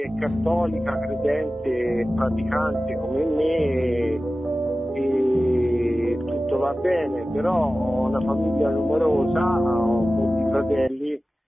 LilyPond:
<<
  \new Staff \with { instrumentName = "French horn" } { \time 4/4 \key a \minor \tempo 4 = 66 r1 | r1 | r8 d'8 e'4 f'4 e'4 | }
  \new Staff \with { instrumentName = "Grand piano" } { \time 4/4 \key a \minor a,,16 e,16 e'16 c''16 e''16 c''16 a'16 e'16 a,,16 e,16 e'16 c''16 e''16 c''16 a'16 e'16 | e,16 b,16 d'16 b'16 d''16 b'16 gis'16 d'16 e,16 b,16 d'16 b'16 d''16 b'16 gis'16 d'16 | a,,16 e,16 c'16 a16 e,16 c'16 e'16 c'16 a,,16 e,16 c'16 a16 e,16 c'16 e'16 c'16 | }
>>